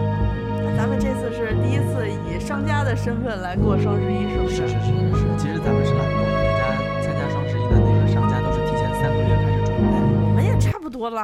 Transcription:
Already playing: double bass section G#1, synth drone G#1, cello section G#2 G#3, clarinet A#4, viola section A#4, violin section D#5 A#5 D#6 G#6, felt piano G#5 G#6
0.20 taiko
0.47 double bass section G#1, cello section G#2
0.73 taiko mid
0.97 cello section G#3, taiko
1.49 double bass section G#1, cello section G#2, trombone section D#3 G3, french horn section A#3 F4, taiko
1.75 taiko mid
2.01 cello section G#2
2.27 taiko
2.52 double bass section G#1, cello section G#2, felt piano F6
3.05 cello section G#2
3.57 double bass section G#1, synth drone G#1, cello section G#2, trombone section D#3 G#3, french horn section B3 G#4, viola section F#4, clarinet F#4, violin section B4 F#5, taiko
4.08 cello section G#3
4.35 taiko
4.60 double bass section G#1, cello section G#2
4.87 taiko mid
5.11 cello section G#3, viola section G#4, clarinet G#4, violin section B4 G#5, felt piano D#6, taiko
5.63 double bass section G#1, cello section G#2, trombone section D#3 G#3, french horn section B3 G#4, viola section C#5, clarinet C#5, violin section E5 C#6, taiko
5.90 taiko mid
6.15 cello section G#2
6.42 taiko
6.67 double bass section G#1, cello section G#2
7.19 cello section G#2, clarinet B4, viola section B4, violin section D#5 B5
7.70 double bass section G#1, synth drone G#1, cello section G#2, trombone section D#3 G3, french horn section A#3 F4, viola section A#4, clarinet A#4, violin section D#5 A#5, taiko
8.23 cello section G#3, felt piano D#6
8.48 taiko
8.75 double bass section G#1, cello section G#2
9.01 taiko mid
9.26 cello section G#3, taiko
9.78 double bass section G#1, cello section G#2, trombone section D#3 G3, french horn section A#3 F4, taiko
10.04 taiko mid
10.30 cello section G#2
10.55 taiko

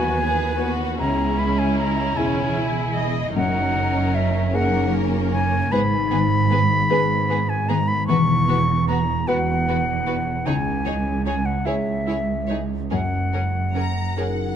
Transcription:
Already playing: cello section D#2, double bass section D#2, grand piano E2 E4 F#4, harp F#3 B3 E4 F#4, viola section B3, violin section F#4 B4, flute G#5
0.21 harp E4, violin section G#4
0.61 harp B3, violin section F#4
0.99 cello section C#2, double bass section C#2, grand piano C#2, harp C#3, viola section C#4, violin section E4 G#4, flute A#5
1.39 harp G#3, flute B5
1.59 flute G#5
1.78 harp D#5, flute A#5
2.17 double bass section E1, cello section E2, viola section C#4, harp E4, grand piano E4 G#4, violin section G#4, flute G#5
2.56 harp C#4, viola section E4
2.96 harp G#3, viola section D#5
3.35 double bass section F#1, harp F#2, cello section F#2, grand piano F#2, viola section C#4, violin section D#4 A#4, flute F#5
3.75 harp C#3
4.15 harp C#4, flute E5
4.53 viola section A#3, violin section C#4 A#4, harp D#4, grand piano G#4 A#4, flute F#5
4.93 harp C#4
5.32 harp C#3, flute G#5
5.72 double bass section G#1, harp G#2, cello section G#2, grand piano G#2, viola section B3, violin section G#4 B4, flute B5
6.11 harp D#3, viola section B3, violin section G#4 B4
6.50 viola section B3, harp B3, violin section G#4 B4
6.90 double bass section G#1, cello section G#2, viola section B3, harp C#4, grand piano G#4 B4, violin section G#4 B4
7.29 viola section B3, harp B3, violin section G#4 B4
7.49 flute G#5
7.69 harp D#3, viola section B3, violin section G#4 B4, flute A#5
7.88 flute B5
8.07 double bass section E1, cello section E2, grand piano E2, harp E3, viola section B3, violin section F#4 B4, flute C#6
8.48 viola section B3, harp E4, violin section F#4 B4
8.88 harp B3, viola section B3, violin section F#4 B4, flute A#5
9.28 double bass section E1, cello section E2, viola section B3, harp C#4, grand piano F#4 B4, violin section F#4 B4, flute F#5
9.67 viola section B3, harp B3, violin section F#4 B4
10.06 viola section B3, harp E4, violin section F#4 B4
10.46 grand piano C#2, double bass section C#2, cello section C#2, harp C#3, viola section D#4, violin section G#4 C#5, flute G#5
10.86 harp G#3, viola section D#4, violin section G#4 C#5
11.25 harp C#4, viola section D#4, violin section G#4 C#5, flute G#5
11.46 flute F#5
11.66 double bass section C#2, cello section C#2, viola section E4, harp E4, grand piano G#4 C#5, violin section G#4 C#5, flute E5
12.07 viola section E4, violin section G#4 C#5
12.48 harp G#3, viola section D#4, violin section G#4 C#5
12.91 double bass section F#1, harp F#2, cello section F#2, grand piano F#2, viola section C#4, violin section G#4 A#4, flute F#5
13.33 harp C#3, viola section C#4, violin section G#4 A#4
13.74 harp C#4, viola section C#4, violin section G#4 A#4 A#5
14.16 double bass section F#1, cello section F#2, viola section C#4, harp D#4, grand piano G#4 A#4, violin section G#4 A#4 F#5

